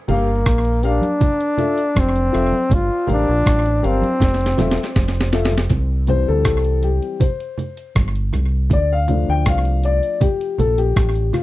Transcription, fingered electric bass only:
0.09 0.43 G1 loud
0.47 0.99 A#1 medium
1.97 2.31 F1 loud
2.34 2.51 F1 medium
2.72 2.89 G1 loud
3.10 3.27 A1 medium
3.29 3.45 A#1 medium
3.47 3.81 A1 medium
3.85 4.02 G1 medium
4.22 4.56 F1 loud
4.59 4.76 E1 medium
4.96 5.67 F1 medium
5.71 6.24 C2 loud
6.29 6.45 D2 medium
6.46 6.99 C2 medium
7.96 8.30 G1 loud
8.34 8.68 C2 medium
8.71 9.24 D2 loud
9.29 9.45 D2 medium
9.47 9.99 C2 medium
10.59 10.93 A#1 loud
10.97 11.31 A1 medium

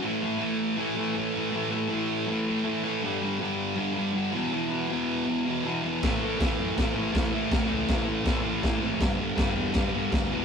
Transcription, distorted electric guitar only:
0.02 0.39 A2 loud
0.02 0.25 E3 loud
0.06 0.21 A3 loud
0.21 0.41 E3 medium
0.21 0.43 A3 medium
0.39 0.76 A2 medium
0.39 0.78 E3 medium
0.43 0.79 A3 medium
0.77 1.13 A2 medium
0.77 0.98 E3 loud
0.77 0.94 A3 loud
0.95 1.17 A3 medium
1.00 1.16 E3 medium
1.14 1.50 A2 medium
1.14 1.36 E3 medium
1.18 1.32 A3 medium
1.34 1.53 E3 medium
1.34 1.54 A3 medium
1.51 1.88 A2 loud
1.51 1.74 E3 loud
1.51 1.70 A3 loud
1.71 1.90 E3 medium
1.71 1.92 A3 medium
1.89 2.26 A2 medium
1.89 2.29 E3 medium
1.93 2.31 A3 medium
2.27 2.63 A2 loud
2.27 2.50 E3 medium
2.32 2.45 A3 loud
2.46 2.68 A3 medium
2.51 2.66 E3 medium
2.65 3.02 A2 medium
2.65 2.86 E3 medium
2.69 2.82 A3 medium
2.84 3.04 E3 medium
2.84 3.02 A3 medium
3.02 3.38 G2 loud
3.02 3.23 D3 loud
3.02 3.19 G3 loud
3.20 3.41 G3 medium
3.24 3.40 D3 medium
3.39 3.75 G2 medium
3.39 3.77 D3 medium
3.39 3.79 G3 medium
3.76 4.12 G2 loud
3.76 3.97 D3 loud
3.76 3.93 G3 loud
3.94 4.16 G3 medium
3.99 4.14 D3 medium
4.13 4.32 G2 medium
4.13 4.33 D3 medium
4.17 4.32 G3 medium
4.32 4.49 E2 medium
4.32 4.51 B2 medium
4.32 4.54 E3 loud
4.50 4.87 E2 medium
4.50 4.72 B2 loud
4.55 4.69 E3 loud
4.70 4.90 B2 medium
4.70 4.92 E3 medium
4.88 5.24 E2 medium
4.88 5.26 B2 medium
4.93 5.29 E3 medium
5.25 5.63 E2 loud
5.25 5.48 B2 loud
5.29 5.45 E3 loud
5.46 5.65 B2 medium
5.46 5.67 E3 medium
5.64 6.01 E2 medium
5.64 5.86 B2 medium
5.64 5.83 E3 medium
5.83 6.03 E3 medium
5.87 6.00 B2 medium
6.01 6.39 A2 loud
6.01 6.24 E3 loud
6.05 6.21 A3 loud
6.21 6.41 E3 medium
6.21 6.43 A3 medium
6.39 6.75 A2 medium
6.39 6.77 E3 medium
6.43 6.79 A3 medium
6.76 7.12 A2 medium
6.76 6.98 E3 loud
6.76 6.94 A3 loud
6.95 7.15 E3 medium
6.95 7.16 A3 medium
7.13 7.50 A2 medium
7.13 7.35 E3 medium
7.17 7.32 A3 medium
7.33 7.52 E3 medium
7.33 7.54 A3 medium
7.51 7.88 A2 loud
7.51 7.74 E3 loud
7.55 7.69 A3 loud
7.70 7.92 A3 medium
7.75 7.90 E3 medium
7.89 8.24 A2 medium
7.89 8.26 E3 medium
7.89 8.28 A3 medium
8.25 8.62 A2 loud
8.25 8.47 E3 loud
8.25 8.42 A3 loud
8.43 8.66 A3 medium
8.48 8.65 E3 medium
8.63 9.00 A2 medium
8.63 8.84 E3 medium
8.67 8.80 A3 loud
8.81 8.99 A3 medium
8.85 9.01 E3 medium
8.99 9.35 G2 loud
8.99 9.20 D3 loud
9.03 9.16 G3 loud
9.17 9.39 G3 medium
9.22 9.37 D3 medium
9.36 9.72 G2 medium
9.36 9.74 D3 medium
9.36 9.76 G3 medium
9.74 10.10 G2 loud
9.74 9.95 D3 loud
9.74 9.91 G3 loud
9.92 10.13 G3 medium
9.96 10.12 D3 medium
10.11 10.29 G2 medium
10.11 10.30 D3 medium
10.11 10.30 G3 loud
10.31 10.44 E2 medium
10.31 10.44 B2 loud
10.31 10.44 E3 medium

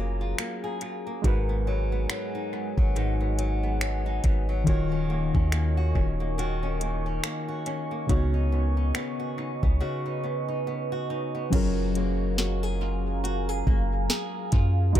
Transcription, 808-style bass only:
0.00 0.34 F#1 loud
1.24 2.06 G#1 loud
2.78 4.20 G#1 loud
4.24 4.65 G#1 medium
5.35 5.93 D#2 loud
5.95 7.20 D#1 loud
8.09 8.92 C#2 loud
9.63 9.80 C#2 loud
11.53 13.63 F#1 loud
13.67 14.08 F#1 loud
14.53 14.94 F#2 loud
14.96 15.00 G#1 loud

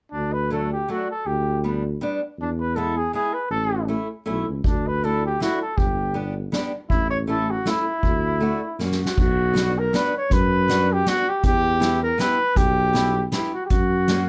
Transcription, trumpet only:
0.12 0.34 D4 medium
0.33 0.50 B4 medium
0.52 0.70 A4 medium
0.72 0.88 G4 medium
0.90 1.08 F#4 medium
1.11 1.28 A4 medium
1.26 1.63 G4 medium
2.41 2.50 D4 medium
2.60 2.77 B4 medium
2.76 2.98 A4 medium
2.97 3.13 G#4 medium
3.14 3.35 G#4 medium
3.34 3.50 B4 medium
3.51 3.86 A4 medium
4.66 4.89 D4 medium
4.87 5.05 B4 medium
5.04 5.23 A4 medium
5.26 5.40 G4 medium
5.42 5.60 F#4 medium
5.62 5.79 A4 medium
5.78 6.15 G4 medium
6.90 7.09 E4 loud
7.10 7.18 C#5 medium
7.30 7.52 A4 medium
7.50 7.71 F#4 medium
7.69 8.81 E4 medium
9.03 9.18 F#4 medium
9.19 9.80 F#4 medium
9.78 9.97 A#4 medium
9.96 10.15 B4 loud
10.17 10.34 C#5 medium
10.33 10.94 B4 loud
10.92 11.09 G4 medium
11.08 11.30 F#4 loud
11.29 11.45 G4 medium
11.45 11.98 G4 loud
12.03 12.21 A#4 medium
12.20 12.58 B4 loud
12.57 13.24 G4 loud
13.54 13.63 F#4 medium
13.66 13.71 G4 medium
13.70 14.29 F#4 medium

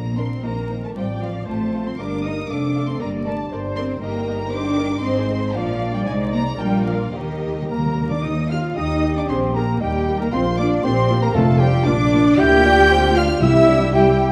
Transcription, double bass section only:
0.00 0.37 A#1 medium
0.43 0.89 A#1 soft
0.96 1.41 A1 medium
1.47 1.93 A1 soft
1.99 2.44 G1 medium
2.50 2.94 F1 medium
3.00 3.45 G1 medium
3.51 3.96 G1 medium
4.02 4.99 G1 medium
5.03 5.54 G#1 medium
5.54 6.06 A#1 medium
6.06 6.56 C2 medium
6.59 7.14 A#1 medium
7.14 8.01 D#2 medium
8.24 8.70 D#2 medium
8.76 9.23 D#2 medium
9.29 9.74 A#1 medium
9.81 10.26 D#2 medium
10.32 10.78 A#1 medium
10.84 11.29 A#1 medium
11.35 11.80 F1 medium
11.86 12.33 A#1 medium
12.40 13.38 D2 medium
13.42 14.31 C2 medium

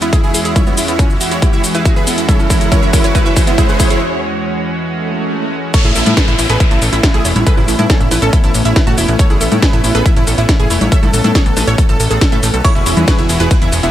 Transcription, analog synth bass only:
5.85 5.93 A1 medium
5.95 6.04 A1 loud
6.06 6.14 A2 medium
6.28 6.36 A1 medium
6.39 6.47 A1 loud
6.50 6.58 A1 medium
6.71 6.79 A1 medium
6.82 6.90 A1 loud
6.93 7.01 A1 medium
7.14 7.22 A1 medium
7.25 7.33 E1 loud
7.36 7.44 A1 medium
7.57 7.66 A1 medium
7.68 7.76 A1 medium
7.79 7.87 A2 medium
8.01 8.09 A1 medium
8.11 8.19 A1 loud
8.22 8.30 A1 medium
8.44 8.52 A1 medium
8.55 8.63 A1 loud
8.65 8.73 A1 medium
8.87 8.95 A1 medium
8.98 9.06 E1 loud
9.09 9.17 A1 loud
9.30 9.38 A1 medium
9.41 9.49 A1 loud
9.52 9.60 A2 medium
9.73 9.81 A1 medium
9.84 9.92 A1 medium
9.95 10.03 A1 medium
10.16 10.25 A1 medium
10.27 10.35 A1 loud
10.38 10.46 A1 medium
10.60 10.68 A1 medium
10.70 10.78 E1 loud
10.81 10.89 A1 medium
11.03 11.11 A1 medium
11.13 11.22 A1 loud
11.24 11.32 A2 medium
11.46 11.54 A1 medium
11.57 11.65 A1 loud
11.67 11.76 A1 medium
11.89 11.97 A1 medium
12.00 12.08 A1 loud
12.11 12.19 A1 loud
12.32 12.40 A2 medium
12.43 12.51 A1 medium
12.54 12.62 B1 loud
12.75 12.84 E1 medium
12.86 12.94 E1 loud
12.97 13.05 E2 medium
13.19 13.27 E1 medium
13.29 13.37 E1 loud
13.40 13.48 E1 medium
13.62 13.70 E1 medium
13.72 13.81 E1 loud
13.83 13.91 E1 medium

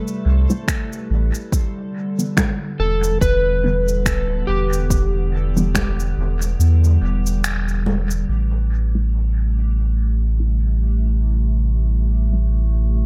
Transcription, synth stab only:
0.50 0.64 G3 medium
0.50 0.64 A3 medium
0.50 0.64 C4 medium
0.50 0.64 E4 medium
2.18 2.33 D3 medium
2.18 2.33 E3 medium
2.18 2.33 G3 medium
2.18 2.33 B3 medium
3.64 3.83 D3 medium
3.64 3.83 E3 medium
3.64 3.83 G3 medium
3.64 3.83 B3 medium
5.56 5.71 D3 medium
5.56 5.71 E3 medium
5.56 5.71 G3 medium
5.56 5.71 B3 medium
8.95 9.09 G3 medium
8.95 9.09 A3 medium
8.95 9.09 C4 medium
8.95 9.09 E4 medium
10.40 10.59 G3 medium
10.40 10.59 A3 medium
10.40 10.59 C4 medium
10.40 10.59 E4 medium
12.33 12.47 G3 medium
12.33 12.47 A3 medium
12.33 12.47 C4 medium
12.33 12.47 E4 medium

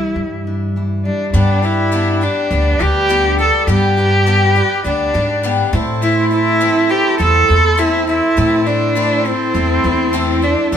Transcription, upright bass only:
0.16 1.08 G2 medium
1.33 2.25 G2 medium
2.51 2.74 D2 medium
2.80 3.49 D2 medium
3.67 4.60 G2 medium
4.85 5.08 D2 medium
5.15 5.61 G#2 medium
5.73 6.65 A2 loud
7.20 7.43 E2 medium
7.49 8.19 E2 medium
8.38 9.30 A2 loud
9.54 9.78 E2 medium
9.84 10.53 E2 medium
10.72 10.77 D2 medium

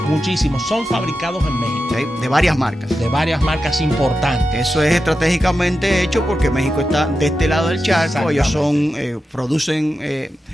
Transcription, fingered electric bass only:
0.00 0.39 G#2 medium
0.41 0.64 A#2 medium
0.66 muted fingered electric bass stroke soft
0.90 1.14 B2 medium
1.15 muted fingered electric bass stroke soft
1.41 1.89 C#3 medium
1.90 2.38 A#2 loud
2.41 2.89 G#2 medium
2.90 3.38 E2 medium
3.41 3.89 C#2 medium
3.90 4.39 A#1 medium
4.41 4.89 F#1 medium
4.90 5.39 A#1 medium
5.41 5.89 B1 medium
5.90 6.38 C#2 medium
6.40 6.88 D#2 medium
6.90 7.39 E2 medium
7.41 7.89 F#2 medium
7.90 8.39 G#2 medium
8.40 8.57 E2 medium

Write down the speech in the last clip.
Muchísimos. Son fabricados en México. ¿sí? De varias marcas. De varias marcas importantes. Eso es estratégicamente hecho porque México está de este lado del charco. Ellos son eh, producen eh,